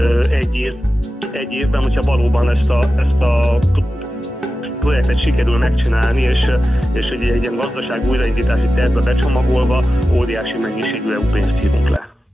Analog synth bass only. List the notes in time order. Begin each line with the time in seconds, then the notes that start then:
Already playing: C#2
0.83 G#1
1.62 G#1
2.03 C#2
3.63 F#2
4.82 B1
5.22 B1
7.22 F#1
8.02 F#1
8.42 B1
10.03 E2
11.22 A1
11.63 C#2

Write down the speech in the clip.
egy év egy évben, hogyha valóban ezt a, ezt a projektet sikerül megcsinálni, és, és egy, egy ilyen gazdaság újraindítási tervbe becsomagolva óriási mennyiségű EU pénzt hívunk le.